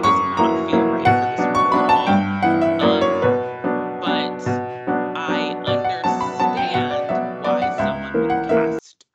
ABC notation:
X:1
M:3/4
L:1/8
Q:1/4=168
K:Bm
V:1 name="Upright piano"
c'2 ^a3 z | f3 c' b a | g2 f e d c | B6- |
B4- B z | d f a b a g | f d e2 d f | e3 f e2 |]
V:2 name="Upright piano"
F,,2 [F,^A,E]2 [F,A,E]2 | B,,2 [F,B,D]2 [F,B,D]2 | G,,2 [E,B,E]2 [F,,F,^A,E]2 | B,,2 [F,B,D]2 [F,B,D]2 |
B,,2 [F,B,D]2 [F,B,D]2 | B,,2 [F,B,F]2 [F,B,F]2 | B,,2 [F,B,F]2 [F,B,F]2 | C,,2 [E,^A,^A]2 [E,A,A]2 |]